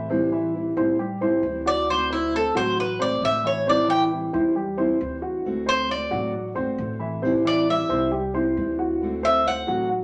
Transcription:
Already playing: upright bass A1, cuban tres C5
0.09 grand piano C3 C4 C5, nylon-string guitar E3 G3 C4 E4
0.32 grand piano E3 E4 E5
0.53 nylon-string guitar E3 G3 C4 E4
0.77 upright bass A2, nylon-string guitar G3 C4 E4, grand piano C4 C5 C6
0.99 grand piano G3 G4 G5, muted nylon-string guitar stroke
1.21 nylon-string guitar G3 C4 E4, grand piano C4 C5 C6
1.43 upright bass D2, nylon-string guitar E3 G3 C4 E4
1.66 grand piano F#4 F#5, cuban tres D5
1.88 nylon-string guitar D3 A3 C4 F#4, cuban tres C5
2.10 grand piano C4 C5 C6, cuban tres E4
2.33 nylon-string guitar D3 A3 C4 F#4, cuban tres A4
2.55 upright bass A1, grand piano F#3 F#4 F#5, nylon-string guitar A3 C4 F#4, cuban tres C5
2.78 cuban tres B4, muted nylon-string guitar stroke
2.99 nylon-string guitar A3 C4 F#4, grand piano C4 C5 C6, cuban tres D5
3.22 upright bass A1, nylon-string guitar D3 A3 C4 F#4, cuban tres E5
3.44 grand piano E3 E4 E5, cuban tres C#5
3.66 grand piano C3 C4 C5, nylon-string guitar E3 G3 C4 E4, cuban tres D5
3.88 grand piano E3 E4 E5, cuban tres G5
4.11 nylon-string guitar E3 G3 C4 E4
4.33 upright bass E2, nylon-string guitar G3 C4 E4, grand piano C4 C5 C6
4.55 grand piano G3 G4 G5, muted nylon-string guitar stroke
4.77 nylon-string guitar G3 C4 E4, grand piano C4 C5 C6
5.00 upright bass D2, nylon-string guitar E3 G3 C4 E4
5.22 grand piano F#4 F#5
5.45 nylon-string guitar D3 A3 C4 F#4
5.66 grand piano C4 C5 C6, cuban tres C5
5.89 nylon-string guitar D3 A3 C4 F#4, cuban tres D5
6.11 upright bass A1, grand piano F#3 F#4 F#5, nylon-string guitar A3 C4 F#4
6.34 muted nylon-string guitar stroke
6.55 upright bass G1, nylon-string guitar A3 C4 F#4, grand piano C4 C5 C6
6.78 upright bass A1, nylon-string guitar D3 A3 C4 F#4
6.99 grand piano E3 E4 E5
7.22 grand piano C3 C4 C5, nylon-string guitar E3 G3 C4 E4
7.45 grand piano E3 E4 E5, cuban tres D5
7.68 nylon-string guitar E3 G3 C4 E4, cuban tres E5
7.89 upright bass C2, nylon-string guitar G3 C4 E4, grand piano C4 C5 C6
8.11 grand piano G3 G4 G5, muted nylon-string guitar stroke
8.34 nylon-string guitar G3 C4 E4, grand piano C4 C5 C6
8.57 upright bass D2, nylon-string guitar E3 G3 C4 E4
8.79 grand piano F#4 F#5
9.02 nylon-string guitar D3 A3 C4 F#4
9.23 grand piano C4 C5 C6, cuban tres E5
9.45 nylon-string guitar D3 A3 C4 F#4, cuban tres F#5
9.67 upright bass A1, grand piano F#3 F#4 F#5, nylon-string guitar A3 C4 F#4
9.90 muted nylon-string guitar stroke

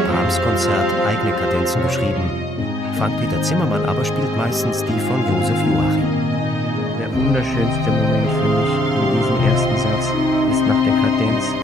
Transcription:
Already playing: double bass section E2, harp E3 G#3 E4 E5, cello section F#3, grand piano G#3 A#3 E4 G#4, oboe C#4, french horn section E4, viola section F#4, violin section E5 F#5
0.11 grand piano F2, double bass section F2, harp F3, cello section F3, oboe C4, viola section F4, french horn section G4 C5, violin section C5 F5
0.31 grand piano F4
0.53 grand piano G3, harp G3
0.73 grand piano G#3
0.94 grand piano G3, harp F4
1.14 grand piano F4
1.33 grand piano G4, violin section C5, harp C6
1.54 grand piano F4
1.75 grand piano C3, harp G4, violin section C#5
1.96 grand piano F4
2.17 grand piano G3, harp F4, violin section D#5
2.37 grand piano F4
2.56 grand piano G#2, cello section G#2, harp G#2, alto flute C4, viola section D#4, violin section D#5 G#5
2.96 harp D#3, grand piano A#3
3.35 harp G#3, grand piano C4, alto flute C5
3.72 grand piano A#3, harp A#3, viola section C4, alto flute G#4, violin section D#5
4.11 grand piano D#3, harp D#4
4.49 grand piano G#3, harp A#3, alto flute G4
4.89 grand piano G#2, harp G#2, viola section C4, alto flute F4, violin section F5
5.27 harp D#3, grand piano A#3
5.63 harp G#3, grand piano C4, alto flute D#4
6.01 cello section A#2, viola section A#3, grand piano A#3, harp A#3, alto flute C4, violin section D#5
6.39 grand piano D#3, viola section D#4, harp D#4
6.75 viola section C#3, grand piano G#3, harp A#3
7.13 grand piano C2, cello section C3, harp C3, alto flute C4, viola section C4, violin section D#5 G5
7.51 harp D#3, grand piano C4
7.86 grand piano C4, harp C4, alto flute C5
8.24 grand piano C4, viola section C4, harp D#4, alto flute G#4, violin section F5 C6
8.63 grand piano G2, harp G5
8.98 grand piano G3, harp D#4, alto flute G4
9.37 grand piano C2, harp C3, alto flute F4, violin section D#5
9.76 harp G3, grand piano C4
10.13 harp C4, grand piano C4, alto flute D#4
10.48 alto flute C4, grand piano C4, harp D#4, viola section D#4, violin section D#5 C6
10.86 grand piano G2, viola section D#4, harp G4
11.25 grand piano G3, viola section D#4, harp D#4

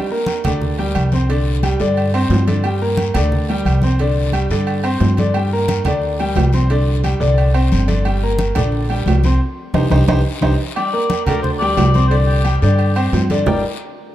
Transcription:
0.10 grand piano A#3 A#4 A#5, high conga
0.26 high conga, low agogo, short guiro
0.44 upright bass D2, grand piano D3 D4 D5, high conga, low conga, low agogo, short guiro
0.61 high conga, low conga, long guiro
0.78 grand piano G3 G4 G5, high conga, low agogo
0.95 upright bass C2, high conga, low agogo, short guiro
1.12 grand piano C4 C5 C6, high conga, short guiro
1.29 grand piano D3 D4 D5, high conga, low agogo, long guiro
1.47 high conga
1.63 grand piano G3 G4 G5, high conga, low agogo, short guiro
1.80 upright bass G2, grand piano D3 D4 D5, high conga, short guiro
1.96 high conga, low agogo, long guiro
2.14 grand piano C4 C5 C6, high conga, low agogo
2.29 upright bass G2, high conga, low timbale, short guiro
2.47 grand piano D3 D4 D5, high conga, low agogo, short guiro
2.64 grand piano G3 G4 G5, high conga, low agogo, long guiro
2.81 grand piano A#3 A#4 A#5, high conga
2.97 high conga, low agogo, short guiro
3.14 upright bass D2, grand piano D3 D4 D5, high conga, low conga, low agogo, short guiro
3.32 high conga, low conga, long guiro
3.49 grand piano G3 G4 G5, low agogo
3.65 upright bass C2, high conga, low agogo, short guiro
3.82 grand piano C4 C5 C6, high conga, short guiro
3.98 grand piano D3 D4 D5, high conga, low agogo, long guiro
4.16 high conga
4.32 grand piano G3 G4 G5, high conga, low agogo, short guiro
4.49 upright bass G2, grand piano D3 D4 D5, high conga, short guiro
4.66 high conga, low agogo, long guiro
4.84 grand piano C4 C5 C6, high conga, low agogo
5.00 upright bass G2, high conga, low timbale, short guiro
5.17 grand piano D3 D4 D5, high conga, low agogo, short guiro
5.34 grand piano G3 G4 G5, high conga, low agogo, long guiro
5.52 grand piano A#3 A#4 A#5, high conga
5.68 high conga, low agogo, short guiro
5.84 upright bass D2, grand piano D3 D4 D5, high conga, low conga, low agogo, short guiro
6.02 high conga, long guiro
6.19 grand piano G3 G4 G5, high conga, low agogo
6.36 upright bass C2, high conga, low timbale, low agogo, short guiro
6.53 grand piano C4 C5 C6, high conga, short guiro
6.70 grand piano D3 D4 D5, high conga, low agogo, long guiro
6.87 high conga
7.04 grand piano G3 G4 G5, high conga, low agogo, short guiro
7.20 upright bass C2, grand piano D3 D4 D5, high conga, short guiro
7.38 high conga, low agogo, long guiro
7.54 grand piano C4 C5 C6, high conga, low agogo
7.72 upright bass G1, high conga, short guiro
7.88 grand piano D3 D4 D5, high conga, low agogo, short guiro
8.05 grand piano G3 G4 G5, high conga, low agogo, long guiro
8.22 grand piano A#3 A#4 A#5, high conga
8.39 high conga, low agogo, short guiro
8.55 upright bass A#1, grand piano D3 D4 D5, high conga, low conga, low agogo, short guiro
8.72 high conga, long guiro
8.89 grand piano G3 G4 G5, high conga, low agogo
9.06 upright bass C2, high conga, low timbale, low agogo, short guiro
9.24 grand piano C4 C5 C6, high conga, short guiro
9.74 upright bass C2, grand piano D#4 G4 C5, high conga, high timbale, long guiro
9.90 upright bass C2, grand piano D#4 G4 C5, high conga, high timbale, long guiro
10.08 upright bass C2, grand piano D#4 G4 C5, high conga, high timbale, long guiro
10.41 upright bass C2, grand piano D#4 G4 C5, high conga, high timbale
10.76 grand piano G3 G4 G5, cor anglais D5, high conga, low agogo
10.93 grand piano A#3 A#4 A#5, high conga
11.10 high conga, low agogo, short guiro
11.25 upright bass D2, grand piano D3 D4 D5, cor anglais A#4, high conga, low conga, low agogo, short guiro
11.42 cor anglais C5, high conga, low conga, long guiro
11.59 grand piano G3 G4 G5, cor anglais D5, high conga, low agogo
11.77 upright bass C2, high conga, low timbale, low agogo, short guiro
11.94 grand piano C4 C5 C6, high conga, short guiro
12.08 grand piano D3 D4 D5, cor anglais C5, low agogo, long guiro
12.25 cor anglais G4, high conga
12.45 grand piano G3 G4 G5, high conga, low agogo, short guiro
12.61 upright bass G2, grand piano D3 D4 D5, cor anglais G4, high conga, short guiro
12.79 high conga, low agogo, long guiro
12.96 grand piano C4 C5 C6, high conga, low agogo
13.13 upright bass G2, high conga, low timbale, short guiro
13.30 grand piano D3 D4 D5, high conga, low agogo, short guiro
13.46 upright bass G1, grand piano G3 D4 G4 A#4 D5 G5, cor anglais G4, low conga, low timbale, long guiro

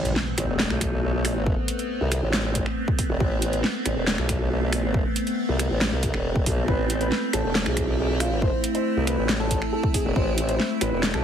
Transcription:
Already playing: wobble bass A1, ambient pad A3 B3 C4, impact
0.05 closed hi-hat
0.16 snare
0.38 wobble bass A1, finger snap, closed hi-hat
0.49 wobble bass E1
0.59 snare, clap
0.70 wobble bass B1, finger snap
0.81 finger snap, kick, closed hi-hat
1.25 finger snap, open hi-hat
1.46 kick
1.68 closed hi-hat
1.79 closed hi-hat
2.01 wobble bass C2
2.12 finger snap, closed hi-hat
2.23 wobble bass A1
2.33 finger snap, snare, clap
2.55 kick, closed hi-hat
2.66 finger snap
2.88 kick
2.99 kick, open hi-hat
3.10 wobble bass E1
3.20 wobble bass A1, kick
3.42 closed hi-hat
3.53 closed hi-hat
3.64 snare
3.86 wobble bass A1, finger snap, closed hi-hat
3.96 wobble bass E1
4.07 snare, clap
4.18 wobble bass B1, finger snap
4.29 finger snap, kick, closed hi-hat
4.73 finger snap, open hi-hat
4.94 kick
5.16 closed hi-hat
5.27 closed hi-hat
5.49 wobble bass C2
5.59 finger snap, closed hi-hat
5.70 wobble bass A1
5.81 finger snap, snare, clap
5.92 wobble bass C2
6.03 kick, closed hi-hat
6.14 wobble bass E1, finger snap
6.36 kick
6.46 wobble bass B1, kick, open hi-hat
6.68 wobble bass A1, ambient pad E4, grand piano B4, kick
6.90 closed hi-hat
7.01 grand piano B4, closed hi-hat
7.12 snare
7.33 wobble bass A1, grand piano A4, finger snap, closed hi-hat
7.44 wobble bass E1
7.55 snare, clap
7.66 wobble bass B1, grand piano G#4, finger snap
7.77 finger snap, kick, closed hi-hat
7.99 grand piano G#4
8.20 grand piano F4, finger snap, open hi-hat
8.42 grand piano C5, kick
8.64 closed hi-hat
8.75 grand piano C5, closed hi-hat
8.96 wobble bass C2
9.07 grand piano B4, finger snap, closed hi-hat
9.18 wobble bass A1
9.29 finger snap, snare, clap
9.40 grand piano A4
9.51 kick, closed hi-hat
9.62 finger snap
9.73 grand piano A4
9.83 kick
9.94 grand piano G#4, kick, open hi-hat
10.05 wobble bass E1
10.16 wobble bass A1, grand piano C5, kick
10.38 closed hi-hat
10.49 grand piano C5, closed hi-hat
10.59 snare
10.81 wobble bass A1, grand piano B4, finger snap, closed hi-hat
10.92 wobble bass E1
11.03 snare, clap
11.14 wobble bass B1, grand piano A4, finger snap

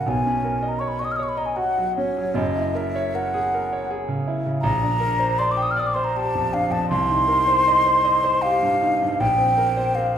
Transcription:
0.06 grand piano B1 B2, flute G#5
0.26 grand piano C#4
0.44 grand piano A#4
0.63 grand piano D#5
0.68 flute A#5
0.79 grand piano C#5, flute C#6
0.88 flute B5
0.99 grand piano D#5, flute C#6
1.05 flute D#6
1.12 flute F6
1.16 grand piano C#5, flute D#6
1.23 flute C#6
1.29 flute B5
1.37 grand piano D#5, flute A#5
1.46 flute G#5
1.56 grand piano F#4, flute F#5
1.78 grand piano F#3
1.97 grand piano C#4, flute C#5
2.17 grand piano F#3
2.34 grand piano F#1 F#2, flute D#5
2.56 grand piano E4
2.75 grand piano A#4, flute E5
2.96 grand piano C#5
3.14 grand piano A#4, flute F#5
3.34 grand piano G#4
3.54 grand piano A#4
3.73 grand piano C#5
3.91 grand piano G#4
4.08 grand piano C#3
4.28 grand piano E4
4.46 grand piano C#3
4.62 grand piano A#1, flute A#5
4.83 grand piano D4
5.00 grand piano A#4
5.20 grand piano C5
5.39 grand piano D5, flute C6
5.51 flute D6
5.57 grand piano G5
5.62 flute D#6
5.71 flute F6
5.77 grand piano D5, flute D#6
5.87 flute D6
5.94 grand piano C5, flute C6
6.04 flute A#5
6.16 grand piano G4, flute A5
6.35 grand piano F2
6.53 grand piano D4, flute F5
6.70 grand piano F2, flute A5
6.90 grand piano C2, flute C6
7.10 grand piano D#4
7.28 grand piano A#4
7.48 grand piano C5
7.68 grand piano D#5
7.86 grand piano C5
8.05 grand piano D#5
8.24 grand piano C5
8.42 grand piano G4, flute F5
8.63 grand piano G2
8.81 grand piano D#4
9.02 grand piano G2
9.20 grand piano A#1, flute G5
9.38 grand piano C4
9.58 grand piano A#4
9.77 grand piano C5
9.95 grand piano A#4, flute F5

